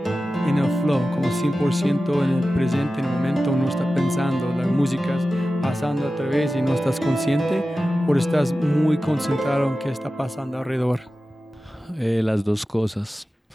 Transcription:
0.05 A2
0.34 F3
0.64 D4
0.93 F3
1.23 F4
1.53 F3
1.82 G3
2.13 F3
2.42 A3
2.72 A2
3.03 F3
3.36 D4
3.67 F3
3.98 F4
4.31 F3
4.63 G3
4.97 F3
5.31 A3
5.63 A2
5.97 E3
6.32 D4
6.67 E3
7.02 E4
7.39 E3
7.77 F3
8.18 E3
8.62 A3
9.02 A2
9.17 C4
9.24 E4
9.31 A4
9.38 C5

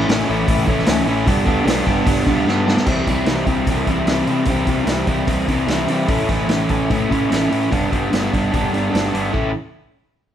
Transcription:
0.08 A1 A2 E3 A3 C#4 E4, snare, open hi-hat
0.28 A1 A2 E3 A3 C#4 E4
0.47 A1 A2 E3 A3 C#4 E4, kick, open hi-hat
0.67 A1 A2 E3 A3 C#4 E4, kick
0.79 snare
0.86 C#2 A2 E3 A3 C#4 E4, snare, open hi-hat
1.05 A1 A2 E3 A3 C#4 E4
1.26 G1 G2 D3 G3 B3 D4, kick, open hi-hat
1.44 D2 G2 D3 G3 B3 D4, kick
1.64 B1 G2 D3 G3 B3 D4, snare, open hi-hat
1.86 G1 G2 D3 G3 B3 D4, kick
2.06 G1 G2 D3 G3 B3 D4, kick, open hi-hat
2.27 D2 G2 D3 G3 B3 D4, kick
2.45 G2 D3 G3 B3, snare
2.49 D4
2.67 G2 D3 G3 B3 D4, snare
2.77 snare
2.86 C2 C3 E3 G3 C4 E4, kick, crash
3.07 C2 C3 E3 G3 C4 E4, kick, open hi-hat
3.26 C2 C3 E3 G3 C4 E4, snare, open hi-hat
3.46 C2 C3 E3 G3 C4 E4, kick, open hi-hat
3.67 C2 C3 E3 G3 C4 E4, kick, open hi-hat
3.87 C2 C3 E3 G3 C4 E4, kick, open hi-hat
4.06 C2 C3 E3 G3 C4 E4, snare, open hi-hat
4.27 C3 E3 G3 C4 E4, open hi-hat
4.45 C2 C3 E3 G3 E4, kick, open hi-hat
4.49 C4
4.67 C2 C3 E3 G3 C4 E4, kick, open hi-hat
4.85 C2 C3 E3 G3 C4 E4, snare, open hi-hat
5.07 C2 C3 E3 G3 C4 E4, kick, open hi-hat
5.26 C2 C3 E3 G3 C4 E4, kick, open hi-hat
5.48 C2 C3 E3 G3 C4 E4, kick, open hi-hat
5.66 C2 C3 E3 G3 C4 E4, snare, open hi-hat
5.86 C3 E3 G3 C4, open hi-hat
5.91 E4
6.08 A1 A2 E3 A3 C#4 E4, kick, open hi-hat
6.28 A1 A2 E3 A3 C#4 E4, kick, open hi-hat
6.47 A1 A2 E3 A3 C#4 E4, snare, open hi-hat
6.69 A1 A2 E3 A3 C#4 E4, kick, open hi-hat
6.90 A1 A2 E3 A3 C#4 E4, kick, open hi-hat
7.09 A1 A2 E3 A3 C#4 E4, kick, open hi-hat
7.29 A1 A2 E3 A3 C#4 E4, snare, open hi-hat
7.49 A2 E3 A3 C#4 E4, open hi-hat
7.70 G1 G2 D3 G3 B3 D4, kick, open hi-hat
7.91 G1 G2 D3 G3 B3 D4, kick, open hi-hat
8.11 G1 G2 D3 G3 B3 D4, snare, open hi-hat
8.32 G1 G2 D3 G3 B3 D4, kick, open hi-hat
8.52 G1 G2 D3 G3 B3 D4, kick, open hi-hat
8.72 G1 G2 D3 G3 B3 D4, open hi-hat
8.90 G1 G2 D3 G3 B3 D4
8.95 snare, open hi-hat
9.12 G1 G2 D3 G3 B3 D4, open hi-hat
9.32 A1 A2 E3 A3 C#4 E4, kick

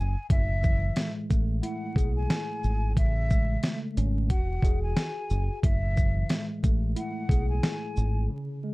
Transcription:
Already playing: F#1 G#5
0.30 F#1 A2 E5, kick, closed hi-hat
0.63 E3, kick, shaker
0.96 G#3, snare, closed hi-hat
1.30 A1 A3, kick, closed hi-hat, shaker
1.62 E4 F#5, closed hi-hat
1.96 B1 G#4, kick, closed hi-hat, shaker
2.16 G#5
2.30 snare, closed hi-hat
2.63 G#1, shaker
2.96 A1 C#3 E5, kick, closed hi-hat
3.30 G#3, kick, shaker
3.63 A3, snare, closed hi-hat
3.97 G#1 C#4, closed hi-hat, shaker
4.30 E1 F#4 F#5, kick, closed hi-hat
4.62 E1 G#4, kick, closed hi-hat, shaker
4.83 G#5
4.97 snare, closed hi-hat
5.30 F#1, shaker
5.63 F#1 A2 E5, kick, closed hi-hat
5.96 E3, kick, shaker
6.29 G#3, snare, closed hi-hat
6.63 A1 A3, kick, closed hi-hat, shaker
6.96 E4 F#5, closed hi-hat
7.29 B1 G#4, kick, closed hi-hat, shaker
7.49 G#5
7.63 snare, closed hi-hat
7.97 G#1, shaker
8.30 C#3
8.64 G#3

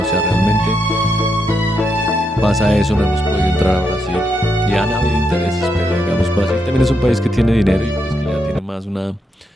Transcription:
Already playing: B1 E3 G#4 B4 D5
0.00 E4 G#4 C#5 A5
0.31 A1 A2 E4 A4 C#5
0.61 A1 C#6
0.89 E4 A4 C#5
1.05 A1
1.19 E4 A4 C#5
1.48 A1 E4 A4 B4 B5
1.78 E4 A4 C#5 A5
2.07 E2 E4 A4 E5
2.37 B1 E4 A4 C#5 A5
2.66 C#2 E4 A4 C#5
2.95 D2 D3 F#4 A4 D5 F#5
3.25 F#4 A4 E5
3.40 D2
3.55 F#4 A4 D5
3.84 B1 F#4 A4 D5
4.07 G#5
4.13 F#4 A4 D5 F#5
4.42 A1 F#4 A4 D5
4.72 F#4 A4 D5 A5
5.02 D2 F#4 A4 D5
5.31 F2 F4 A4 C5 F5
5.61 F4 A4 B4 E5
5.75 F2
5.90 F4 A4 C5 D5
6.19 F2 F4 A4 D5
6.48 F4 A4 C5
6.78 C2 F4 A4 C5
7.07 G2 F4 A4 C5
7.37 C2 F4 A4 D5
7.66 D2 D3 D4 F#4 A4 D5 E5
7.96 D4 F#4 A4 E5
8.11 D2
8.25 D4 F#4 A4 C#5 E5
8.55 D2 D4 F#4

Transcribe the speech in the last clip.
O sea, realmente pasa eso, no hemos podido entrar a Brasil. Ya han habido intereses, pero digamos, Brasil también es un país que tiene dinero y pues que ya tiene más una,